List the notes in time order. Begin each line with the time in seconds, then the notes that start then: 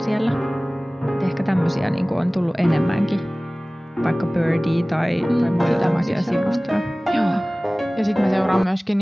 Already playing: C#3 A#3 C4 F4 G#4
0.28 C#3 A#3
0.32 C4 G4
0.41 G#4
1.01 C#3 A#3
1.06 C4 G#4
1.55 C#3 A#3
1.59 C4 G#4
2.63 A#2 D#3 A#3
2.68 C#4 G4
3.97 A#2 D#3 A#3
4.02 C#4 G4
4.45 A#2 D#3 A#3
4.50 C#4 G4
5.20 A#2 D#3 A#3 A#4
5.25 C#4 G4
5.60 A#2 C#3 G#3 A#3 C4 C5
6.33 C#4 C#5
6.69 D#4 D#5
7.06 F4 F5
7.64 G#2
7.79 C#4 C#5
8.16 B2 C4 C5
8.45 G#4
8.51 A#2 F3 G3 C#4 G4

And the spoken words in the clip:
siellä. Et ehkä tämmöisiä niin on tullut enemmänkin, vaikka Birdie tai, mm, tai muita tämmöisiä sivustoja. Joo. Mm. Ja sitten mä seuraan myöskin